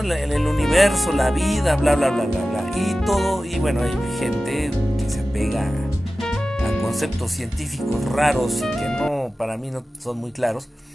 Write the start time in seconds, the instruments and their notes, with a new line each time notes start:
Already playing: upright bass C2
0.18 ride
0.31 upright bass G#1, kick, ride
0.35 trumpet C5
0.58 grand piano G#3 C4 C#4 F4, trumpet A#4, kick
0.71 upright bass A#1, ride
0.75 trumpet G#4
1.12 upright bass C2, grand piano G#3 C4 C#4 F4, kick, ride
1.40 trumpet D#4
1.52 upright bass C#2, trumpet C#4, kick, hi-hat pedal, ride
1.78 grand piano F#3 A#3 C#4 F4, trumpet E4, ride
1.92 upright bass D#2, trumpet F4, kick, ride
2.18 grand piano A#3 C#4 F4 F#4, trumpet A#3
2.32 upright bass F2, trumpet C#4, kick, hi-hat pedal, ride
2.58 trumpet F4, ride
2.72 upright bass F#2, grand piano F#3 A#3 C#4 F4, kick, ride
2.77 trumpet F#4
2.99 trumpet G#4, kick
3.12 upright bass D#2, kick, ride
3.16 trumpet A#4
3.53 upright bass C#2, grand piano F#3 A#3 C#4 F4, kick, hi-hat pedal, ride
3.79 trumpet F#4, ride
3.92 upright bass C2, kick, ride
3.97 trumpet A#4
4.18 grand piano G#3 C4 C#4 F4, ride
4.32 upright bass A#1, kick, ride
4.59 kick
4.72 upright bass G#1, grand piano G#3 C4 C#4 F4, kick, hi-hat pedal, ride
4.99 snare
5.11 upright bass C2, kick, ride
5.38 grand piano G#3 C4 C#4 D#4
5.51 upright bass C#2, kick, ride
5.91 upright bass F2, hi-hat pedal
6.05 snare
6.19 trumpet A#4, snare
6.32 upright bass G#2, snare, hi-hat pedal
6.37 trumpet C#5
6.59 grand piano G#3 A#3 C#4 F4, kick, crash
6.72 upright bass F#2, kick
6.98 snare
7.12 upright bass F2, kick, hi-hat pedal, ride
7.38 ride
7.52 upright bass D#2, kick, ride
7.78 grand piano G#3 A#3 C#4 F4
7.92 upright bass C#2, kick, ride
8.32 upright bass A#1, grand piano G#3 A#3 C#4 F4, kick, ride
8.58 trumpet D#5, ride
8.72 upright bass F#1, trumpet F5, kick, hi-hat pedal, ride
8.98 grand piano A3 C4 D#4 F4, ride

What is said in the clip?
El, universo, la vida, bla, bla, bla, bla, bla. Y todo, y bueno, hay gente que se apega a, conceptos científicos raros y que no, para mí no son muy claros.